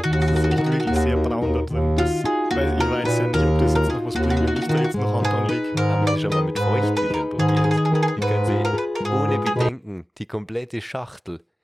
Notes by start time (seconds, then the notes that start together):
0.04 D#2 D#3 F#4
0.13 F#4
0.22 F#4
0.28 F#4
0.33 D#4 F#4 A#4
0.44 F#4
0.51 F#4
0.58 D#3 D#4 F#4 A#4
0.66 F#4
0.72 F#4
0.80 F#4
0.87 D#2 A#3 F#4
0.96 F#4
1.16 D#4 F#4 A#4
1.41 D#2 D#4 F#4 A#4
1.70 D#2 D#3
1.97 D#4 F4 F#4
2.24 D#4 F4 F#4 G#4
2.51 D#2 A#3 F#4
2.78 D#4 F4 F#4 A#4
3.04 A#2 D#4 F4 F#4 B4
3.33 D#2 D#3 A#4
3.61 D#4 F4 F#4
3.75 A#4
3.87 D#4 F4 F#4 G#4
4.13 D#2 A#3 F#4
4.24 F#4
4.30 F#4
4.37 D#4 F#4
4.41 F4 F#4
4.47 F#4
4.56 F#4
4.62 F#4
4.67 D#3 D#4 F4 F#4
4.77 F#4
4.84 F#4
4.94 G#2 G#3
5.22 D#4 G#4 B4
5.49 D#4 G#4 B4
5.74 G#2 D#3 A#4
6.01 D#4 G#4 B4
6.07 D5
6.28 D#3 D#4 G#4 B4 D#5
6.55 G#2 G#3 B4
6.83 D#4 G#4 B4
6.97 B4
7.10 D#4 G#4 A#4 B4
7.37 G#2 D#3 G#4
7.49 G#4
7.57 G#4
7.64 D#4 G#4 B4
7.71 G#4
7.77 G#4
7.85 G#4
7.91 D#3 D#4 G#4 B4
7.95 G#4
8.03 G#4
8.08 G#4
8.18 G#2 G#3 B4
8.47 F4 G#4 B4
8.65 A#4
8.73 F4 G#4 B4
8.78 B4
8.95 A#4
9.00 G#2 G#3
9.05 G#4
9.28 F4 G#4 B4
9.46 G#4
9.56 B2 F4 G#4 B4
9.60 D#4